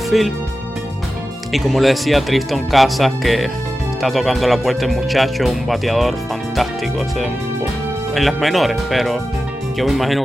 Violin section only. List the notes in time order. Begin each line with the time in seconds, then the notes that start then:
Already playing: A#4 A#5
1.03 F4 F5
1.58 A4 A5
5.60 A3 A4
5.65 B3 B4
5.72 C4 C5
5.79 D4 D5
5.86 E4 E5
5.93 F4 F5
6.00 G4 G5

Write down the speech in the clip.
field. Y como le decía, Tristan Casas que está tocando la puerta el muchacho, un bateador fantástico en las menores, pero yo me imagino